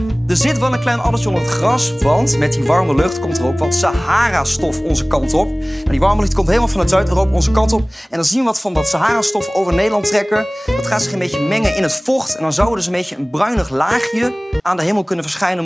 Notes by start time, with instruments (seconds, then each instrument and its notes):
Already playing: steel-string acoustic guitar F5
0.09 upright bass A#1, steel-string acoustic guitar A#2, kick
0.41 steel-string acoustic guitar C#5
0.73 steel-string acoustic guitar D5
1.05 upright bass A#1, steel-string acoustic guitar F3 D4, kick
1.36 steel-string acoustic guitar A#4
1.70 steel-string acoustic guitar A#4
2.01 upright bass A#1, steel-string acoustic guitar A#2 G#4, kick
2.34 steel-string acoustic guitar A#4
2.66 steel-string acoustic guitar G#4
2.98 upright bass F2, steel-string acoustic guitar F3 F4, kick
3.31 steel-string acoustic guitar E4
3.63 steel-string acoustic guitar F4
3.94 upright bass F1, steel-string acoustic guitar F3 A4, kick
4.59 steel-string acoustic guitar D#4
4.90 upright bass F1, steel-string acoustic guitar C4, kick
5.23 steel-string acoustic guitar D#4
5.86 upright bass F1, steel-string acoustic guitar F3, kick
6.52 steel-string acoustic guitar D#4
6.83 upright bass C2, steel-string acoustic guitar F3, kick
7.15 steel-string acoustic guitar G3
7.47 steel-string acoustic guitar A3
7.79 steel-string acoustic guitar A#2, kick
8.75 steel-string acoustic guitar F3 C#5, kick
9.09 steel-string acoustic guitar G#4
9.40 steel-string acoustic guitar C#5
9.72 steel-string acoustic guitar A#2 C#5, kick
10.03 steel-string acoustic guitar G#4
10.36 steel-string acoustic guitar C#5
10.68 steel-string acoustic guitar A#2 C#5, kick
11.00 steel-string acoustic guitar C3 G#4
11.32 steel-string acoustic guitar D3 C#5
11.64 steel-string acoustic guitar D#3 D#5, kick
12.29 steel-string acoustic guitar D#5
12.60 steel-string acoustic guitar A#3, kick
12.94 steel-string acoustic guitar D#5
13.57 steel-string acoustic guitar D#3, kick
13.91 steel-string acoustic guitar A#4
14.23 steel-string acoustic guitar G4
14.53 steel-string acoustic guitar D#3 A#4, kick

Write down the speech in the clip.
Er zit wel een klein addertje onder het gras, want met die warme lucht komt er ook wat Sahara-stof onze kant op. Nou, die warme lucht komt helemaal vanuit Zuid-Europa onze kant op. En dan zien we wat van dat Sahara-stof over Nederland trekken. Dat gaat zich een beetje mengen in het vocht. En dan zou er dus een beetje een bruinig laagje aan de hemel kunnen verschijnen